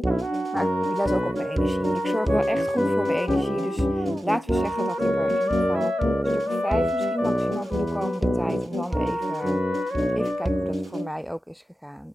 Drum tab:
SD |-oooo-ooo-o---ooo-|-oooo-ooo-o---ooo-|-oooo-ooo-o---ooo-|-oo-oooooooo--oooo|
BD |o-------o---o-----|o-------o---o-----|o-------o---o-----|o-------o---o-----|

SD |-oooo-ooo-o---ooo-|
BD |o-------o---o-----|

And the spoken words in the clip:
Maar ik, let ook op mijn energie. Ik zorg wel echt goed voor mijn energie. Dus laten we zeggen dat ik er in ieder geval een stuk of vijf misschien maximaal doe de komende tijd. En dan even even kijken hoe dat voor mij ook is gegaan.